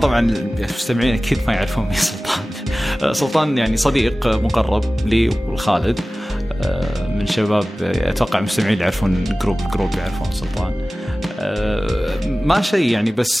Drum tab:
HH |x-x-xxx-x-x-xxxx|x-x-x-x-x-xx-xx-|x-x-xxx-x-x-xxxx|x-x-x-x-x-x-xxx-|
SD |----o----o--o-o-|---oo--o--------|----o----o--o-o-|---oo--o---oo--o|
BD |o--o----o-------|o-------o--o--o-|o--o----o-------|o-------------o-|

HH |x-x-xxx-x-x-xxxx|
SD |----o----o--o-o-|
BD |o--o----o-------|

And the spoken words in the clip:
طبعا المستمعين أكيد ما يعرفون مين سلطان. سلطان يعني صديق مقرب لي ولخالد آه، من شباب أتوقع المستمعين اللي يعرفون group ال group يعرفون سلطان. آه، ما شيء يعني بس